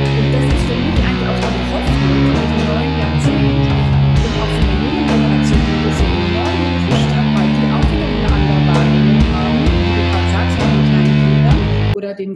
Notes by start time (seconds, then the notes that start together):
Already playing: C#2 C#3 G#3 C#4 G#4 C#5
0.05 ride
0.49 F1 F2 C3 F3 F4 C5 C6, kick, ride
0.95 B1 B2 F#3 B3 F#4 B4 B5, kick, ride
1.41 snare, ride
1.87 C#2 C#3 G#3 C#4 F4 C5 C6, kick, crash
2.32 D#2 D#3 A#3 D#4 A#4 A#5, snare
2.57 snare
3.02 high tom
3.24 C#2 C#3 G#3 C#4 G#4 G#5, mid tom
3.70 floor tom
3.93 floor tom
4.14 G#1 G#2 D#3 G#3 D#4, kick, crash
4.59 D2 D3 A3 D4 A4 A5, kick, ride
5.08 snare, ride
5.50 D#2 D#3 A#3 D#4 G#4 G#5, kick, crash
5.55 D#4
5.97 F2 F3 C4 F4 C5 C6, kick
6.45 ride
6.89 D2 D3 A3 D4 A4 A5, snare, ride
7.37 ride
7.81 G#1 G#2 D#3 G#3 D#4 G#4 G#5, kick, ride
8.27 D2 D3 A3 D4 A4 A5, kick, ride
8.74 snare, ride
9.19 D#2 D#3 A#3 D#4 G#4 G#5, kick, ride
9.64 F2 F3 C4 F4 C5 C6, kick, ride
10.13 ride
10.57 D2 D3 A3 D4 A4 A5, snare, ride
11.05 ride
11.49 G#1 G#2 D#3 G#3 D#4 G#4 G#5, kick, ride